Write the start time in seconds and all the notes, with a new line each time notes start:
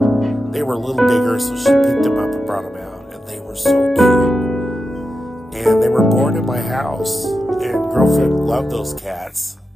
Already playing: A2 G#3
0.00 B3 C#4
0.98 B3 B4
1.66 C#4 C#5
1.97 A3 C#4 D#4
3.65 C#4 C#5
3.96 E2 D3 G3 B3 B4
4.02 F#4
5.66 A3 A4
5.98 A2 E3 G3 C#4
7.00 A4
7.24 G4
7.49 F#4
7.74 E4
7.96 D2 D3 F#3
8.01 A3